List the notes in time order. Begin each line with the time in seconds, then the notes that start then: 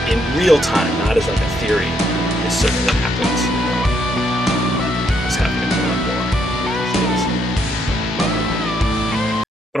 Already playing: B3 E4 G4 G5
0.10 E1 E3 G3 B3 E4, kick, ride
0.42 E1 E3 G3 B3 E4, ride
0.57 G3 B3 E4
0.74 E2 E3 G3 B3 E4, snare, ride
0.89 G3 B3 E4
1.04 E1, muted overdriven electric guitar stroke, muted distorted electric guitar stroke, kick, ride
1.20 G3 B3 E4
1.37 E1, kick, ride
1.50 G3 B3 E4
1.67 E1 E3 G3 B3 E4, ride
1.82 G3 B3 E4
1.97 A#1 E3 G3 B3 E4, snare, ride
2.15 G3 B3 E4
2.29 E3 G3 B3 E4, ride
2.45 G3 B3 E4
2.60 B1 B2 F#3 B3 D4 F#4, kick, crash
2.91 B1 F#3 B3 D4 F#4, kick
3.06 B3 D4 F#4
3.22 B1 B2 F#3 B3 D4 F#4 B4, snare, open hi-hat
3.38 B3 D4 F#4
3.52 B1 F#3 B3 D4 F#4
3.69 B3 D4 F#4
3.84 B2 D5, kick, open hi-hat
3.99 B3 D4 F#4
4.15 B2 F#3 B3 D4 F#4 D5
4.46 B1 B2 F#3 B3 D4 F#4, snare, open hi-hat
4.78 B1 F#3 B3 D4 F#4 E5
4.93 B3 D4 F#4
5.08 B1 B2 F#3 B3 D4 F#4 F#5, kick, open hi-hat
5.26 G5
5.39 B1 F#3 B3 D4 F#4, kick
5.54 B3 D4 F#4
5.70 B1 B2 F#3 B3 D4 F#4 F#5, snare, open hi-hat
5.85 B3 D4 F#4 E5
6.01 B1 F#3 B3 D4 F#4
6.17 B3 D4 F#4
6.31 B2 D5, kick, open hi-hat
6.49 B3 D4 F#4
6.63 B2 F#3 B3 D4 F#4 B4
6.94 B1 B2 F#3 B3 D4 F#4, snare, open hi-hat
7.10 A4
7.26 B1 F#3 B3 D4 F#4
7.42 B3 D4 F#4
7.56 A1 A2 E3 A3 B3 E4 A4, kick, crash
7.87 A1 A3 B3 E4 A4, kick
8.04 B3 E4 A4
8.18 A1 A3 B3 E4 A4 E5, snare, open hi-hat
8.34 B3 E4 A4
8.49 A1 A3 B3 E4 A4
8.65 B3 E4 A4 D5
8.81 A2 D5, kick, open hi-hat
8.97 B3 E4 A4
9.12 A2 A3 B3 E4 A4 C5